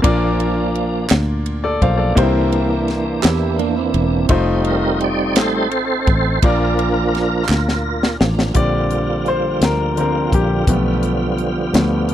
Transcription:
0.02 1.06 A#1 medium
0.02 1.06 A#2 medium
0.02 1.06 F3 medium
0.02 2.12 A#3 medium
0.02 1.07 A#3 soft
0.02 2.12 D4 medium
0.02 1.07 D4 medium
0.02 2.13 F4 medium
0.02 1.08 D5 medium
0.02 kick medium
0.02 ride bell medium
0.40 ride bell soft
0.75 ride bell soft
1.10 1.77 D2 medium
1.10 snare medium
1.10 clap medium
1.10 ride bell medium
1.46 ride bell soft
1.64 1.81 A4 medium
1.64 1.80 D5 medium
1.82 2.14 B1 medium
1.82 2.14 F3 soft
1.82 2.14 A#3 soft
1.82 2.14 D4 soft
1.82 1.98 C5 medium
1.82 1.99 F5 medium
1.82 kick medium
1.82 ride bell soft
1.97 2.32 A4 medium
1.97 2.32 D5 medium
2.15 3.19 C2 medium
2.15 3.19 C3 medium
2.15 4.26 E3 medium
2.15 4.25 A#3 medium
2.15 4.26 A#3 soft
2.15 2.22 D#4 medium
2.15 4.26 G4 medium
2.15 4.26 C5 medium
2.15 kick loud
2.15 ride bell medium
2.19 4.27 D4 medium
2.19 4.28 E4 medium
2.52 ride bell soft
2.88 snare soft
2.88 ride bell soft
3.23 3.91 E2 medium
3.23 3.56 E4 medium
3.23 3.57 G4 medium
3.23 snare loud
3.23 clap medium
3.23 ride bell medium
3.59 3.76 A#3 medium
3.59 3.76 D4 medium
3.59 ride bell soft
3.76 4.28 C4 medium
3.76 4.27 E4 medium
3.94 4.27 E1 medium
3.94 ride bell soft
4.29 5.36 F1 medium
4.29 5.35 G3 medium
4.29 6.38 A3 medium
4.29 6.39 C4 soft
4.29 6.38 D#4 medium
4.29 5.36 D#4 medium
4.29 6.39 F4 medium
4.29 6.39 C5 medium
4.29 kick loud
4.29 ride bell medium
4.65 4.99 A#4 medium
4.65 ride bell soft
5.01 5.39 D5 loud
5.01 ride bell soft
5.36 6.03 A1 medium
5.36 5.68 G3 soft
5.36 5.68 A3 soft
5.36 5.69 D#4 medium
5.36 6.39 A4 medium
5.36 6.47 C5 loud
5.36 snare loud
5.36 clap medium
5.36 ride bell medium
5.71 ride bell soft
6.07 6.40 A1 medium
6.07 kick medium
6.07 ride bell soft
6.42 7.45 A#1 loud
6.42 7.46 A#2 medium
6.42 7.45 F3 medium
6.42 8.51 A#3 medium
6.42 7.45 A#3 soft
6.42 7.46 D4 medium
6.42 8.52 D4 medium
6.42 8.16 F4 medium
6.42 8.52 F4 medium
6.42 8.18 A#4 medium
6.42 8.53 D5 medium
6.42 kick loud
6.42 ride bell medium
6.79 ride bell soft
7.15 snare soft
7.15 ride bell soft
7.49 8.16 D2 medium
7.49 snare medium
7.49 clap loud
7.69 snare medium
8.03 snare medium
8.20 8.53 A1 medium
8.20 8.52 F3 soft
8.20 8.52 A#3 soft
8.20 8.53 D4 soft
8.20 snare loud
8.39 snare medium
8.53 9.58 A#1 medium
8.53 9.57 D3 soft
8.53 12.14 D3 medium
8.53 12.14 F3 soft
8.53 12.14 G3 medium
8.53 9.57 G3 soft
8.53 10.66 A#3 soft
8.53 9.58 C4 soft
8.53 10.66 F4 medium
8.53 9.29 D5 medium
8.53 kick medium
8.53 closed hi-hat medium
8.91 closed hi-hat soft
9.26 9.60 C5 medium
9.26 closed hi-hat soft
9.61 10.29 D2 medium
9.61 9.99 A#4 medium
9.61 snare loud
9.61 closed hi-hat medium
9.96 10.29 D3 soft
9.96 10.29 G3 soft
9.96 10.30 C4 medium
9.96 closed hi-hat soft
10.01 10.08 A#4 medium
10.32 10.66 A#1 medium
10.32 11.01 G4 medium
10.32 kick medium
10.32 closed hi-hat soft
10.67 11.70 B1 medium
10.67 11.15 F3 soft
10.67 11.16 A3 soft
10.67 12.14 B3 soft
10.67 11.16 B3 medium
10.67 12.14 F4 medium
10.67 kick loud
10.67 closed hi-hat loud
11.03 closed hi-hat soft
11.38 closed hi-hat soft
11.73 12.14 D2 medium
11.73 12.06 F3 soft
11.73 12.07 A3 soft
11.73 12.07 B3 soft
11.73 snare loud
11.73 closed hi-hat medium
12.09 closed hi-hat soft

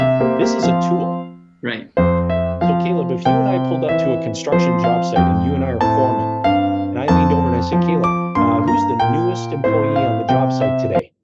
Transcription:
0.00 0.18 C3 medium
0.00 0.63 E5 medium
0.20 0.35 A#3 soft
0.20 0.36 C4 soft
0.20 0.36 G4 soft
0.41 0.57 A#3 soft
0.41 0.57 C4 soft
0.41 0.58 G4 soft
0.63 1.11 F3 soft
0.63 1.18 C4 soft
0.63 1.18 F4 soft
0.63 1.24 F5 medium
1.97 2.50 F2 medium
1.97 3.22 C4 soft
1.97 2.17 C5 medium
2.30 2.49 E5 medium
2.61 3.13 F3 soft
2.61 3.26 F5 medium
3.25 3.77 C3 medium
3.25 4.49 C4 soft
3.25 3.86 G5 medium
3.89 4.41 E3 soft
3.89 4.27 E5 medium
4.52 5.04 F3 medium
4.52 5.77 C4 soft
4.52 4.85 C5 medium
4.84 5.17 F5 medium
5.16 5.68 F2 medium
5.16 5.76 G5 medium
5.81 6.32 A2 medium
5.81 7.05 C4 soft
5.81 6.41 A5 medium
6.44 6.96 G2 medium
6.44 6.83 F5 medium
7.08 7.60 F2 medium
7.08 8.33 C4 soft
7.08 8.04 A5 medium
7.72 8.24 F3 medium
8.04 8.33 D6 medium
8.35 8.87 G2 medium
8.35 9.60 A#3 soft
8.35 8.64 C6 medium
8.68 9.00 A#5 medium
9.00 9.52 A#2 medium
9.00 9.60 G5 medium
9.64 10.17 A2 medium
9.64 10.26 C4 soft
9.64 9.96 C5 medium
9.96 10.29 F5 medium
10.29 10.83 C3 soft
10.29 10.92 C4 soft
10.29 10.62 G5 medium
10.61 10.92 E5 medium
10.95 10.99 F3 soft
10.95 10.99 C4 soft
10.95 10.99 F5 medium

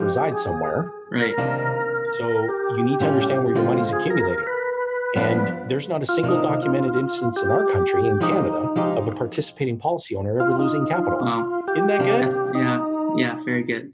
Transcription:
0.00 0.32 G4 medium
0.32 0.81 G#4 medium
1.21 2.50 A#4 medium
1.38 1.70 C3 medium
1.38 1.71 D#3 medium
1.38 1.71 A#3 medium
1.38 1.71 D4 medium
2.48 3.58 G4 medium
3.00 3.33 A2 medium
3.00 3.33 G3 medium
3.00 3.33 C#4 medium
3.00 3.33 F4 medium
3.55 3.87 D3 medium
3.55 3.87 G#3 medium
3.55 3.87 C4 medium
3.55 3.88 F4 medium
3.55 3.92 F4 medium
3.93 4.08 G#4 medium
4.10 4.46 A#4 medium
4.47 5.49 B4 medium
5.16 5.48 G2 medium
5.16 5.48 F3 medium
5.16 5.48 B3 medium
5.16 5.49 D4 medium
6.09 6.25 F4 medium
6.23 6.56 C3 medium
6.23 6.56 D#3 soft
6.23 6.56 A#3 medium
6.23 6.57 D4 medium
6.28 6.61 D#4 medium
6.62 7.29 F4 medium
7.36 8.20 G4 loud
8.21 8.37 F3 medium
8.21 8.38 G#3 medium
8.21 8.38 D#4 medium
8.21 8.90 D#4 medium
8.21 8.38 G4 medium
8.76 8.92 F3 medium
8.76 8.92 G#3 medium
8.76 8.93 D#4 medium
8.76 8.93 G4 medium
10.40 10.56 F4 loud
10.59 10.92 D#4 medium
10.93 11.60 F4 medium
11.68 12.52 G4 medium
11.99 12.15 C3 medium
11.99 12.16 D#3 medium
11.99 12.16 A#3 medium
11.99 12.16 D4 medium
12.55 13.22 D#4 medium

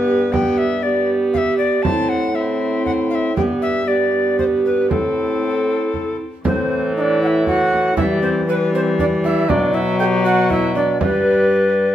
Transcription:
0.00 1.57 G2 medium
0.00 0.33 B3 medium
0.00 0.32 G4 medium
0.00 0.34 B4 medium
0.32 0.83 B3 medium
0.32 0.65 G4 medium
0.32 0.59 G5 medium
0.32 frame drum medium
0.58 0.84 E5 medium
0.83 1.83 B3 medium
0.83 1.87 G4 medium
0.83 1.11 D5 medium
1.33 1.39 F5 medium
1.33 frame drum soft
1.38 1.57 E5 medium
1.58 1.84 D5 medium
1.83 3.33 A2 medium
1.83 2.34 C4 medium
1.83 1.90 F#4 medium
1.83 2.10 A5 medium
1.83 frame drum medium
1.89 2.34 E4 medium
2.09 2.37 F#5 medium
2.35 3.35 C4 medium
2.35 3.35 E4 medium
2.35 2.85 E5 medium
2.86 2.92 F#5 medium
2.86 frame drum soft
3.10 3.16 F5 medium
3.15 3.35 E5 medium
3.36 4.92 G2 medium
3.36 3.85 B3 medium
3.36 3.84 G4 medium
3.36 3.42 G5 medium
3.36 frame drum medium
3.62 3.89 E5 medium
3.87 4.92 B3 medium
3.87 4.93 G4 medium
3.87 4.38 D5 medium
4.39 4.45 C5 medium
4.39 frame drum soft
4.65 4.89 B4 medium
4.90 6.19 A2 medium
4.90 6.25 C4 medium
4.90 6.20 E4 medium
4.90 6.17 A4 medium
4.90 frame drum medium
5.94 frame drum soft
6.44 7.93 A2 medium
6.44 7.93 E3 medium
6.44 6.92 C4 medium
6.44 6.93 C5 medium
6.44 frame drum medium
6.96 7.02 D#4 medium
6.96 7.02 D#5 medium
7.01 7.20 D4 medium
7.01 7.21 D5 medium
7.21 7.45 E4 medium
7.21 7.28 F#5 medium
7.27 7.47 E5 loud
7.46 7.96 F#4 loud
7.46 7.96 F#5 loud
7.46 frame drum soft
7.73 frame drum soft
7.97 9.46 E3 medium
7.97 8.47 G3 medium
7.97 8.03 E4 medium
7.97 8.22 E5 medium
7.97 frame drum medium
8.22 8.47 C4 medium
8.22 8.29 C5 loud
8.47 9.47 G3 medium
8.47 8.72 B4 medium
8.47 8.55 B4 loud
8.73 8.98 C4 medium
8.73 8.81 C5 loud
8.98 9.04 D4 loud
8.98 9.06 D5 loud
8.98 frame drum medium
9.24 9.50 E4 medium
9.24 9.51 E5 loud
9.24 frame drum medium
9.49 10.97 B2 medium
9.49 10.97 F#3 medium
9.49 9.72 D4 medium
9.49 9.76 D5 loud
9.49 frame drum medium
9.73 9.79 E4 medium
9.73 9.99 E5 loud
9.99 10.05 A4 medium
9.99 10.05 G5 loud
10.04 10.26 G4 medium
10.25 10.52 F#4 medium
10.25 10.50 F#5 loud
10.50 10.75 E4 loud
10.50 10.75 E5 medium
10.50 frame drum soft
10.75 11.02 D4 medium
10.75 11.01 D5 medium
10.75 frame drum medium
11.01 11.94 G2 medium
11.01 11.94 G3 medium
11.01 11.94 B4 medium
11.01 frame drum medium

